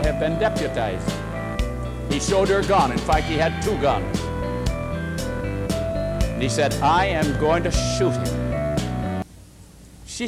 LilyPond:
<<
  \new Staff \with { instrumentName = "Electric slide guitar" } { \time 3/4 \key e \minor \tempo 4 = 117 e''2 c''8 d''8~ | d''2 r4 | g''2 b'4 | d''8 c''8 b'4 e''4 |
d''2 c''4 | e''4 d''8 e''8 fis''4 | }
  \new Staff \with { instrumentName = "Felt piano" } { \time 3/4 \key e \minor r4 c''8 e''8 d''8 e''8 | b'4 a'8 b'4 a'8 | d''4 a'8 b'4 d''8 | e''4 c''8 d''4 d''8 |
c''4 a'8 b'4 c''8 | d''4 b'8 d''4 d''8 | }
  \new Staff \with { instrumentName = "Ambient pad" } { \time 3/4 \key e \minor <a e' b' c'' g''>2. | <b fis' a' d'' b''>2. | r2. | r2. |
r2. | r2. | }
  \new Staff \with { instrumentName = "Clean electric guitar" } { \time 3/4 \key e \minor a,8 g8 g'8 c'8 g8 g'8 | b,8 a8 fis'8 d'8 a8 fis'8 | e,8 g8 d'8 e'8 g8 d'8 | e,8 g8 d'8 e'8 g8 d'8 |
a,8 g8 c'8 g'8 g8 c'8 | b,8 a8 d'8 fis'8 a8 d'8 | }
  \new Staff \with { instrumentName = "Fingered electric bass" } { \clef bass \time 3/4 \key e \minor a,,2. | b,,2. | e,,8 e,8 e,,8 g,,8 e,,8 b,,8 | e,,8 e,8 e,,8 g,,8 e,,8 g,,8 |
a,,8 a,8 a,,8 c,8 a,,8 a,,8 | b,,8 b,8 b,,8 d,8 b,,8 fis,8 | }
  \new DrumStaff \with { instrumentName = "Drums" } \drummode { \time 3/4 <hh bd>4 <hh sn>4 <hh sn>4 | <hh bd>4 \tuplet 3/2 { sn8 sn8 sn8 sn8 sn8 sn8 } | <cymc bd>4 hh4 <hh sn>4 | <hh bd>4 hh4 <hh sn>4 |
<hh bd>4 hh4 <hh sn>4 | <hh bd>4 hh4 <hh sn>4 | }
>>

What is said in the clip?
have been deputized. He showed her a gun. In fact, he had two guns. And he said, I am going to shoot him. She